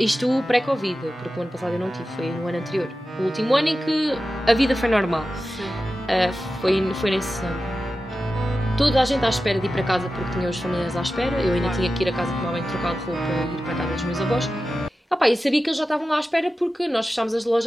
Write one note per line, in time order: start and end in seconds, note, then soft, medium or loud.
0.02 0.25 D3 medium
0.27 0.50 E3 medium
0.52 0.75 D3 medium
0.78 1.01 C3 medium
1.04 1.35 B2 medium
1.54 1.77 A2 medium
1.80 2.02 B2 medium
2.04 2.36 C3 medium
2.54 2.86 D3 medium
3.05 3.92 D#3 medium
4.06 4.93 A#1 medium
4.06 4.93 A#2 medium
4.06 4.38 G3 medium
4.57 4.88 A3 medium
5.07 5.39 G1 medium
5.07 5.39 G2 medium
5.07 5.38 A#3 medium
5.59 5.90 A1 medium
5.59 5.90 A2 medium
5.59 5.80 G3 medium
5.84 6.05 A3 medium
6.09 6.30 A#1 medium
6.09 6.30 A#2 medium
6.09 6.40 A#3 medium
6.34 6.55 C2 medium
6.34 6.55 C3 medium
6.59 6.80 D2 medium
6.59 6.80 D3 medium
6.59 6.90 A3 medium
6.83 7.05 C2 medium
6.83 7.05 C3 medium
7.08 7.94 A#1 medium
7.08 7.94 A#2 medium
7.08 7.30 G3 medium
7.33 7.55 F3 medium
7.58 7.89 G3 medium
8.08 8.94 A1 medium
8.08 8.94 A2 medium
8.08 8.30 A3 medium
8.34 8.55 B3 medium
8.58 8.80 A3 medium
8.84 9.05 G3 medium
9.08 9.39 B1 medium
9.08 9.40 B2 medium
9.08 9.40 F#3 medium
9.59 9.90 C2 medium
9.59 9.90 C3 medium
9.59 9.80 E3 medium
9.84 10.05 F#3 medium
10.09 10.40 A#1 medium
10.09 10.40 A#2 medium
10.09 10.40 G3 medium
10.60 10.81 D2 medium
10.60 10.81 D3 medium
10.60 10.91 A3 medium
10.85 11.06 C2 medium
10.85 11.06 C3 medium
11.10 11.97 A#1 medium
11.10 11.97 A#2 medium
11.10 11.97 A#3 medium
12.11 12.42 C2 medium
12.11 12.42 C3 medium
12.11 12.98 G3 medium
12.11 12.42 C4 medium
12.61 12.92 A#1 medium
12.61 12.92 A#2 medium
12.61 12.92 D4 medium
13.12 13.43 C2 medium
13.12 13.43 C3 medium
13.12 13.43 D#3 medium
13.12 13.43 D#4 medium
13.63 13.94 D2 medium
13.63 13.94 D3 medium
13.63 13.94 F3 medium
13.63 13.84 C4 medium
13.87 14.09 D4 medium
14.13 14.45 C2 medium
14.13 14.44 C3 medium
14.13 14.35 G3 medium
14.13 14.44 D#4 medium
14.39 14.60 G#3 medium
14.64 14.88 D2 medium
14.64 14.88 D3 medium
14.64 14.85 A#3 medium
14.64 14.88 D4 medium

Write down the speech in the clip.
Isto pré-Covid, porque o ano passado eu não tive, foi no ano anterior. O último ano em que a vida foi normal. Sim. Uh, foi, foi nesse ano. Toda a gente à espera de ir para casa porque tinha os familiares à espera. Eu ainda Claro. tinha que ir a casa tomar banho, trocar de roupa e ir para a casa dos meus avós. Opa, e sabia que eles já estavam lá à espera porque nós fechámos as lojas